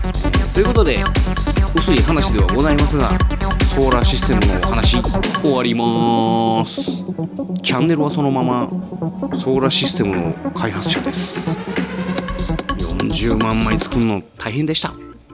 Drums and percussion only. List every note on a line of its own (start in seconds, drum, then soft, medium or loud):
0.04 closed hi-hat medium
0.14 open hi-hat loud
0.24 closed hi-hat medium
0.34 kick loud
0.34 snare loud
0.34 closed hi-hat medium
0.34 high woodblock medium
0.45 closed hi-hat medium
0.55 open hi-hat loud
0.65 closed hi-hat medium
0.65 high woodblock soft
0.75 kick loud
0.75 closed hi-hat medium
0.85 closed hi-hat medium
0.96 open hi-hat loud
1.06 closed hi-hat medium
1.06 high woodblock medium
1.16 kick loud
1.16 snare loud
1.16 closed hi-hat medium
1.26 closed hi-hat medium
1.37 open hi-hat loud
1.37 high woodblock soft
1.47 open hi-hat medium
1.57 kick loud
1.57 snare medium
1.57 closed hi-hat medium
1.67 closed hi-hat medium
1.77 open hi-hat loud
1.77 high woodblock medium
1.88 closed hi-hat medium
1.98 kick loud
1.98 snare loud
1.98 closed hi-hat medium
2.08 closed hi-hat medium
2.08 high woodblock soft
2.18 open hi-hat loud
2.28 closed hi-hat medium
2.39 kick loud
2.39 closed hi-hat medium
2.49 closed hi-hat medium
2.49 high woodblock medium
2.59 open hi-hat loud
2.69 closed hi-hat medium
2.79 kick loud
2.79 snare loud
2.79 closed hi-hat medium
2.79 high woodblock soft
2.90 closed hi-hat medium
3.00 open hi-hat loud
3.10 closed hi-hat medium
3.20 kick loud
3.20 closed hi-hat medium
3.20 high woodblock medium
3.30 closed hi-hat medium
3.41 open hi-hat loud
3.51 closed hi-hat medium
3.51 high woodblock soft
3.61 kick loud
3.61 snare loud
3.61 closed hi-hat medium
3.71 closed hi-hat medium
3.81 open hi-hat loud
3.92 closed hi-hat medium
3.92 high woodblock medium
4.02 kick loud
4.02 closed hi-hat medium
4.12 closed hi-hat medium
4.22 open hi-hat loud
4.22 high woodblock soft
4.32 closed hi-hat medium
4.43 kick loud
4.43 snare loud
4.43 closed hi-hat medium
4.53 closed hi-hat medium
4.63 open hi-hat loud
4.63 high woodblock medium
4.73 open hi-hat medium
4.83 kick loud
4.83 snare medium
4.83 closed hi-hat medium
4.94 closed hi-hat medium
4.94 high woodblock soft
5.04 open hi-hat loud
5.14 closed hi-hat medium
5.24 snare loud
5.24 closed hi-hat medium
5.34 closed hi-hat medium
5.34 high woodblock medium
5.45 open hi-hat loud
5.55 closed hi-hat medium
6.06 snare loud
6.88 snare loud
7.69 snare loud
8.10 snare medium
8.51 snare loud
9.32 snare loud
10.14 snare loud
10.96 snare loud
11.36 snare medium
11.77 snare loud
12.18 kick loud
12.18 closed hi-hat medium
12.28 closed hi-hat medium
12.28 high woodblock soft
12.38 open hi-hat loud
12.49 closed hi-hat medium
12.59 kick loud
12.59 closed hi-hat medium
12.69 closed hi-hat medium
12.69 high woodblock medium
12.79 open hi-hat loud
12.90 closed hi-hat medium
13.00 kick loud
13.00 closed hi-hat medium
13.00 high woodblock soft
13.10 closed hi-hat medium
13.20 open hi-hat loud
13.30 closed hi-hat medium
13.41 kick loud
13.41 closed hi-hat medium
13.41 high woodblock medium
13.51 closed hi-hat medium
13.61 open hi-hat loud
13.71 closed hi-hat medium
13.71 high woodblock soft
13.81 kick loud
13.81 closed hi-hat medium
13.92 closed hi-hat medium